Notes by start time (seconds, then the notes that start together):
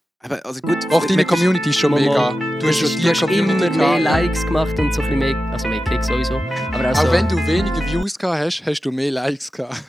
0.64 E3 A3
0.68 C3 A3 C4 E4 A4, swell
0.73 A4
0.90 C5
1.33 B4
1.55 A4
1.76 A4
2.19 B4
2.41 A4
2.63 C5
3.06 B4
3.28 A4
3.47 E3 A3 C4 A4
3.51 A4
3.92 G#4
4.09 E3 A3
4.14 A1 A3 C4 A4 C5 E5 C6
4.19 A4
4.36 C5
4.78 A1 B4
5.00 A4
5.21 A4
5.65 B4
5.86 A1 A4
6.08 C5
6.40 C3
6.51 B4
6.67 A1
6.73 A4
6.94 E2 A4
7.37 G#4
7.54 F3 A3
7.59 F1 C4 F4 F5
7.63 F4
7.81 B4